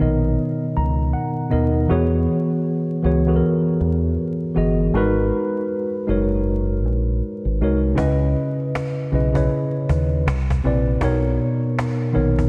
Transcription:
Already playing: B2 C#5
0.00 A#1 D#3 B3 D#4 A#4 D#5
0.77 C#2 A#5
1.14 F#5
1.50 D#2 B2 B3 D#4 A#4 D#5
1.88 E2 E3 B3 F#4 G#4 C#5
3.03 C#2 E3 B3 F#4 G#4 C#5
3.26 E3 B3 F#4 G#4 A4
3.36 A#4
3.80 E2
4.54 G1 E3 B3 F#4 G#4 D#5
4.94 G#1 G#3 D#4 F#4 A#4 B4
6.07 F#1 G#3 D#4 F#4 A#4 C#5
6.85 A#1
7.45 G#1
7.61 C2 G#3 D#4 F#4 A#4 C#5
7.95 C#2 C#3 C#4 E4 B4 D#5, cajon bass
8.20 cajon slap
8.36 cajon slap
8.60 cajon slap
8.75 cajon slap
8.97 cajon slap
9.11 B1 C#3 C#4 E4 B4, cajon slap
9.15 D#5
9.33 C#3 C#4 E4 B4 C#5, cajon bass
9.50 cajon slap
9.72 cajon slap
9.89 D#2, cajon bass
10.09 cajon slap
10.26 C2, cajon slap
10.50 cajon bass
10.64 A#1 C3 C4 E4 B4 D5, cajon slap
10.85 cajon slap
11.01 B1 B2 B3 D#4 A#4 C#5, cajon bass
11.23 cajon slap
11.40 cajon slap
11.63 cajon slap
11.79 cajon slap
12.00 cajon slap
12.12 A#1 D#3 B3 D#4 A#4 C#5, cajon slap
12.39 cajon bass

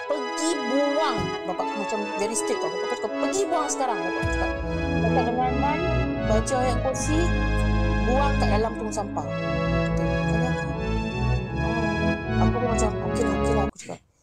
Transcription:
0.06 G#4 B5
0.25 E4
0.44 D#4
0.63 C#4
0.81 D#4
1.00 E4
1.19 F#4
1.38 E4
1.57 C#4 A4 A5
1.76 C#5
1.94 D#4 B4
2.14 A4
2.32 E4 G#4 B5
2.50 F#4
2.69 G#4 B4
3.07 C#4 C#5 E5
3.45 D#4 B4 F#5
3.65 A4
3.84 E4 G#4 G#5
4.04 A4
4.24 B4
4.43 C#5
4.62 E2 E3 D#4 B4 G#5
4.81 C#4
5.00 B3 A4
5.19 A3
5.38 C#2 C#3 B3 G#4 E5
5.57 C#4
5.77 B1 B2 D#4
5.96 C#4
6.15 A1 A2 A3 C#5 F#5
6.54 G#1 G#2 B3 E5
6.73 D#5
6.92 G#1 G#2 C4 C5 G#5
7.29 C#4
7.49 D#4
7.68 E4
8.06 D#4
8.25 C#4
8.44 C4
8.64 E4
8.84 D#4
9.03 C#4
9.22 E3 C#5 E5
9.40 C#2 C#3
9.60 B1 B2
9.78 A1 A2
9.97 B1 B2 C#5 G#5
10.16 C#2 C#3
10.35 D#2 D#3 B4
10.54 C#2 C#3
10.72 A1 A2 F#3 A4 A5
10.91 A3
11.10 B1 B2 G#3 F#4
11.29 F#3
11.48 C#2 C#3 E3 E4 G#5
11.67 D#2 D#3
11.86 E2 E3 G#3
12.24 A1 A2 A3 F#4 F#5
12.61 B1 B2 G#3 E5
12.81 F#3
12.99 C#2 C#3 E3 G#4 C#5
13.18 F#3
13.37 G#3
13.56 A3

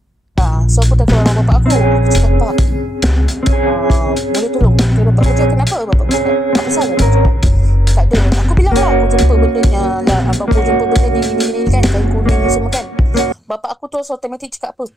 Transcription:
0.38 A#1, kick, closed hi-hat
0.82 closed hi-hat
1.08 A#1, snare
1.26 snare, closed hi-hat
1.52 kick
1.66 C4
1.70 C#4, closed hi-hat
1.76 G#4
2.15 F1, closed hi-hat
2.58 kick, closed hi-hat
3.02 C#2, snare, closed hi-hat
3.28 closed hi-hat
3.43 C4, closed hi-hat
3.47 C#4, kick
3.53 G#4
3.90 kick, closed hi-hat
4.16 closed hi-hat
4.35 closed hi-hat
4.60 A#1
4.79 snare, closed hi-hat
5.21 C4 C#4, kick, closed hi-hat
5.26 G#4
5.67 closed hi-hat
5.93 kick
6.09 C4 C#4, closed hi-hat
6.14 G#4
6.53 C4 C#4, snare, closed hi-hat
6.58 G#4
6.81 closed hi-hat
6.97 G#1 C4 C#4, closed hi-hat
7.02 A#4
7.25 kick
7.43 F#1, kick, closed hi-hat
7.87 closed hi-hat
8.13 F#1, snare
8.32 snare, closed hi-hat
8.57 kick
8.71 A#3
8.76 C#4, closed hi-hat
8.81 F#4
9.19 C#2, closed hi-hat
9.63 kick, closed hi-hat
10.07 A#1, snare, closed hi-hat
10.33 closed hi-hat
10.48 A#3, kick
10.52 C#4, closed hi-hat
10.57 F#4
10.96 kick, closed hi-hat
11.22 closed hi-hat
11.40 closed hi-hat
11.66 F#1
11.83 snare, closed hi-hat
12.26 A#3 C#4, kick, closed hi-hat
12.31 F#4
12.73 closed hi-hat
12.99 kick
13.14 A#3 C#4, closed hi-hat
13.19 F#4

